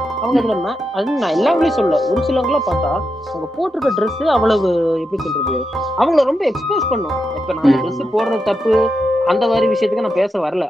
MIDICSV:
0, 0, Header, 1, 3, 480
1, 0, Start_track
1, 0, Tempo, 549954
1, 456, Time_signature, 4, 2, 24, 8
1, 4294, Tempo, 543971
1, 8974, End_track
2, 0, Start_track
2, 0, Title_t, "Santur"
2, 0, Program_c, 0, 15
2, 0, Note_on_c, 0, 86, 101
2, 39, Note_on_c, 0, 84, 59
2, 83, Note_off_c, 0, 84, 0
2, 87, Note_on_c, 0, 84, 67
2, 147, Note_off_c, 0, 84, 0
2, 151, Note_on_c, 0, 84, 60
2, 215, Note_off_c, 0, 84, 0
2, 219, Note_on_c, 0, 84, 69
2, 277, Note_off_c, 0, 84, 0
2, 281, Note_on_c, 0, 84, 60
2, 342, Note_off_c, 0, 84, 0
2, 345, Note_on_c, 0, 84, 66
2, 696, Note_on_c, 0, 79, 65
2, 911, Note_off_c, 0, 86, 0
2, 933, Note_on_c, 0, 81, 75
2, 1161, Note_on_c, 0, 57, 35
2, 1176, Note_on_c, 0, 60, 42
2, 1206, Note_on_c, 0, 62, 44
2, 1230, Note_on_c, 0, 63, 49
2, 1269, Note_on_c, 0, 67, 50
2, 1282, Note_on_c, 0, 69, 55
2, 1310, Note_on_c, 0, 72, 54
2, 1322, Note_off_c, 0, 57, 0
2, 1346, Note_on_c, 0, 74, 55
2, 1383, Note_on_c, 0, 75, 63
2, 1399, Note_off_c, 0, 63, 0
2, 1400, Note_off_c, 0, 79, 0
2, 1404, Note_on_c, 0, 79, 85
2, 1435, Note_off_c, 0, 62, 0
2, 1865, Note_off_c, 0, 84, 0
2, 1888, Note_on_c, 0, 86, 94
2, 1941, Note_off_c, 0, 75, 0
2, 2128, Note_on_c, 0, 84, 89
2, 2364, Note_off_c, 0, 84, 0
2, 2367, Note_on_c, 0, 84, 85
2, 2629, Note_off_c, 0, 81, 0
2, 3210, Note_off_c, 0, 79, 0
2, 3304, Note_off_c, 0, 86, 0
2, 3333, Note_on_c, 0, 87, 102
2, 3385, Note_off_c, 0, 74, 0
2, 3554, Note_on_c, 0, 86, 82
2, 3606, Note_off_c, 0, 87, 0
2, 3613, Note_off_c, 0, 72, 0
2, 3791, Note_off_c, 0, 84, 0
2, 3794, Note_on_c, 0, 84, 68
2, 3852, Note_off_c, 0, 69, 0
2, 4006, Note_off_c, 0, 67, 0
2, 4536, Note_on_c, 0, 87, 86
2, 4589, Note_off_c, 0, 86, 0
2, 4671, Note_off_c, 0, 60, 0
2, 4779, Note_on_c, 0, 86, 84
2, 4831, Note_off_c, 0, 87, 0
2, 5022, Note_off_c, 0, 84, 0
2, 5025, Note_on_c, 0, 84, 69
2, 5732, Note_on_c, 0, 87, 86
2, 5785, Note_off_c, 0, 86, 0
2, 5968, Note_on_c, 0, 86, 81
2, 6021, Note_off_c, 0, 87, 0
2, 6212, Note_off_c, 0, 84, 0
2, 6215, Note_on_c, 0, 84, 75
2, 6273, Note_off_c, 0, 84, 0
2, 6277, Note_on_c, 0, 84, 47
2, 6335, Note_off_c, 0, 84, 0
2, 6338, Note_on_c, 0, 84, 53
2, 6394, Note_off_c, 0, 84, 0
2, 6398, Note_on_c, 0, 84, 45
2, 6455, Note_off_c, 0, 84, 0
2, 6459, Note_on_c, 0, 84, 51
2, 6509, Note_off_c, 0, 84, 0
2, 6512, Note_on_c, 0, 84, 41
2, 6576, Note_off_c, 0, 84, 0
2, 6580, Note_on_c, 0, 84, 49
2, 6639, Note_off_c, 0, 84, 0
2, 6642, Note_on_c, 0, 84, 44
2, 6697, Note_off_c, 0, 84, 0
2, 6700, Note_on_c, 0, 84, 47
2, 6762, Note_off_c, 0, 84, 0
2, 6766, Note_on_c, 0, 84, 46
2, 6813, Note_off_c, 0, 84, 0
2, 6816, Note_on_c, 0, 84, 56
2, 7180, Note_on_c, 0, 74, 94
2, 7239, Note_off_c, 0, 74, 0
2, 7243, Note_on_c, 0, 74, 71
2, 7296, Note_off_c, 0, 74, 0
2, 7300, Note_on_c, 0, 74, 74
2, 7361, Note_off_c, 0, 74, 0
2, 7364, Note_on_c, 0, 74, 63
2, 7399, Note_off_c, 0, 86, 0
2, 7415, Note_off_c, 0, 74, 0
2, 7419, Note_on_c, 0, 74, 75
2, 7479, Note_off_c, 0, 74, 0
2, 7483, Note_on_c, 0, 74, 67
2, 7541, Note_off_c, 0, 74, 0
2, 7545, Note_on_c, 0, 74, 78
2, 7658, Note_on_c, 0, 72, 80
2, 8353, Note_off_c, 0, 84, 0
2, 8387, Note_off_c, 0, 72, 0
2, 8391, Note_on_c, 0, 72, 73
2, 8863, Note_off_c, 0, 74, 0
2, 8866, Note_on_c, 0, 74, 75
2, 8974, Note_off_c, 0, 72, 0
2, 8974, Note_off_c, 0, 74, 0
2, 8974, End_track
3, 0, Start_track
3, 0, Title_t, "Tabla"
3, 213, Note_on_c, 9, 62, 59
3, 300, Note_off_c, 9, 62, 0
3, 336, Note_on_c, 9, 64, 47
3, 423, Note_off_c, 9, 64, 0
3, 453, Note_on_c, 9, 60, 83
3, 540, Note_off_c, 9, 60, 0
3, 693, Note_on_c, 9, 62, 63
3, 780, Note_off_c, 9, 62, 0
3, 930, Note_on_c, 9, 62, 73
3, 1018, Note_off_c, 9, 62, 0
3, 1173, Note_on_c, 9, 62, 58
3, 1260, Note_off_c, 9, 62, 0
3, 1413, Note_on_c, 9, 60, 73
3, 1413, Note_on_c, 9, 64, 64
3, 1500, Note_off_c, 9, 60, 0
3, 1500, Note_off_c, 9, 64, 0
3, 1651, Note_on_c, 9, 62, 56
3, 1739, Note_off_c, 9, 62, 0
3, 1889, Note_on_c, 9, 60, 76
3, 1889, Note_on_c, 9, 64, 66
3, 1977, Note_off_c, 9, 60, 0
3, 1977, Note_off_c, 9, 64, 0
3, 2131, Note_on_c, 9, 62, 58
3, 2219, Note_off_c, 9, 62, 0
3, 2369, Note_on_c, 9, 60, 101
3, 2369, Note_on_c, 9, 64, 88
3, 2456, Note_off_c, 9, 60, 0
3, 2456, Note_off_c, 9, 64, 0
3, 2609, Note_on_c, 9, 64, 74
3, 2697, Note_off_c, 9, 64, 0
3, 2850, Note_on_c, 9, 60, 80
3, 2938, Note_off_c, 9, 60, 0
3, 3090, Note_on_c, 9, 62, 63
3, 3177, Note_off_c, 9, 62, 0
3, 3331, Note_on_c, 9, 37, 70
3, 3419, Note_off_c, 9, 37, 0
3, 3567, Note_on_c, 9, 63, 67
3, 3567, Note_on_c, 9, 64, 60
3, 3654, Note_off_c, 9, 63, 0
3, 3654, Note_off_c, 9, 64, 0
3, 3810, Note_on_c, 9, 60, 85
3, 3810, Note_on_c, 9, 64, 82
3, 3897, Note_off_c, 9, 60, 0
3, 3897, Note_off_c, 9, 64, 0
3, 4527, Note_on_c, 9, 37, 74
3, 4615, Note_off_c, 9, 37, 0
3, 4768, Note_on_c, 9, 63, 73
3, 4768, Note_on_c, 9, 64, 67
3, 4857, Note_off_c, 9, 63, 0
3, 4857, Note_off_c, 9, 64, 0
3, 5009, Note_on_c, 9, 60, 89
3, 5009, Note_on_c, 9, 64, 85
3, 5097, Note_off_c, 9, 60, 0
3, 5097, Note_off_c, 9, 64, 0
3, 5732, Note_on_c, 9, 37, 72
3, 5820, Note_off_c, 9, 37, 0
3, 5974, Note_on_c, 9, 63, 73
3, 5974, Note_on_c, 9, 64, 61
3, 6062, Note_off_c, 9, 63, 0
3, 6062, Note_off_c, 9, 64, 0
3, 6213, Note_on_c, 9, 60, 97
3, 6213, Note_on_c, 9, 64, 85
3, 6301, Note_off_c, 9, 60, 0
3, 6301, Note_off_c, 9, 64, 0
3, 6456, Note_on_c, 9, 64, 71
3, 6544, Note_off_c, 9, 64, 0
3, 6696, Note_on_c, 9, 60, 78
3, 6784, Note_off_c, 9, 60, 0
3, 6933, Note_on_c, 9, 62, 59
3, 7022, Note_off_c, 9, 62, 0
3, 7174, Note_on_c, 9, 60, 68
3, 7262, Note_off_c, 9, 60, 0
3, 7418, Note_on_c, 9, 37, 52
3, 7507, Note_off_c, 9, 37, 0
3, 7536, Note_on_c, 9, 62, 55
3, 7625, Note_off_c, 9, 62, 0
3, 7652, Note_on_c, 9, 60, 73
3, 7652, Note_on_c, 9, 64, 66
3, 7740, Note_off_c, 9, 60, 0
3, 7740, Note_off_c, 9, 64, 0
3, 7895, Note_on_c, 9, 64, 54
3, 7983, Note_off_c, 9, 64, 0
3, 8133, Note_on_c, 9, 60, 77
3, 8221, Note_off_c, 9, 60, 0
3, 8373, Note_on_c, 9, 37, 59
3, 8462, Note_off_c, 9, 37, 0
3, 8485, Note_on_c, 9, 62, 51
3, 8574, Note_off_c, 9, 62, 0
3, 8608, Note_on_c, 9, 62, 75
3, 8696, Note_off_c, 9, 62, 0
3, 8849, Note_on_c, 9, 62, 54
3, 8937, Note_off_c, 9, 62, 0
3, 8974, End_track
0, 0, End_of_file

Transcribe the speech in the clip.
அவங்க அதுல அது நான் எல்லாங்களையும் சொல்ல ஒரு சிலவங்களாம் பார்த்தா அவங்க போட்டிருக்க Dress அவ்வளவு எப்படி சொல்றது அவங்கள ரொம்ப எக்ஸ்போஸ் பண்ணும். இப்ப நான். Dress போடுறது தப்பு அந்த மாதிரி விஷயத்துக்கு நான் பேச வரல.